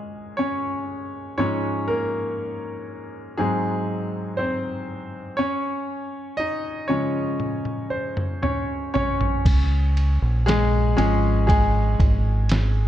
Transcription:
Already playing: A#2 F3 G#3 C#4 G#4
0.37 C#4 C#5
1.38 G#2 F3 G#3 C#4 C#5
1.88 A#3 A#4
3.37 G#2 F#3 G#3 C4 G#4
4.37 C4 C5
5.37 C#4 C#5
6.37 D#4 D#5
6.88 C#3 F3 G#3 C#4 C#5
7.40 high tom
7.65 high tom
7.90 C5
8.17 mid tom
8.42 C#4 C#5, mid tom
8.94 C#4 C#5, floor tom
9.21 floor tom
9.45 C#2, kick, crash, ride
9.97 ride
10.22 A#1
10.46 G#3 G#4, snare, ride
10.96 G#1 F3 G#3 C#4 G#4, ride
11.47 G#3 G#4, kick, ride
11.99 G#1, kick, ride
12.49 snare, ride

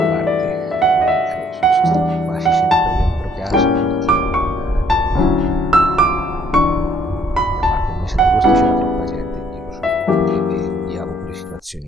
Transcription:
Already playing: G2 E3 B3 F#5 A5
0.00 G3 A3 E5
0.27 D5
0.71 E5
0.82 F#5
1.01 D#5
1.08 E5
1.63 F#5
1.83 E2 E3
1.91 G3 D4
2.45 F#5
2.71 A5
3.51 A2 G3 A#3 G5
3.56 C#4
4.09 D6
4.34 C#6
4.90 A5
5.15 D2 F#3 C#4
5.20 E4
5.73 E6
5.98 D6
6.53 D3 E3 D4 C#6
7.36 B5
7.63 A5
8.18 F#5
8.44 C#3 G3 B3 E4 F#5
9.83 E5
10.07 F#2 E3 A#3 G4

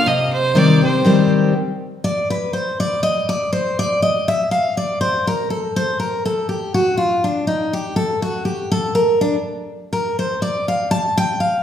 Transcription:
0.06 C3 D#5
0.33 C5
0.55 D#3 G3 C4 G4 D5
0.81 C4 G4 C5
1.04 D#3 G3 C4 G4
2.04 D5
2.30 B4
2.53 C5
2.80 D5
3.03 D#5
3.29 D5
3.53 C5
3.79 D5
4.02 D#5
4.28 E5
4.51 F5
4.77 D5
5.01 C5
5.27 A#4
5.50 A4
5.76 C5
6.00 A#4
6.25 A4
6.49 G4
6.74 F#4
6.97 F4
7.24 D4
7.47 D#4
7.73 G4
7.96 A4
8.22 F#4
8.45 G4
8.72 A4
8.95 A#4
9.21 D4
9.93 A#4
10.19 C5
10.42 D5
10.68 F5
10.91 A5
11.18 G5
11.40 F5

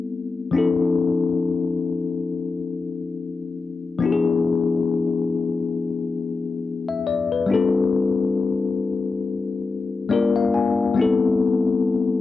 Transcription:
Already playing: G3 B3 C4 E4 A4
0.51 F3 C4 D4
0.56 E4 A4
3.99 F3 B3 D4
4.04 E4 G4
4.12 G#4
6.89 E5
7.07 D5
7.32 B4
7.46 G3 B3 D4
7.52 C4 F4 A4
10.09 G#3 B3 D4 F4 A#4 D5
10.36 F5
10.54 G#5
10.94 G3 B3 C4
10.99 E4 A4

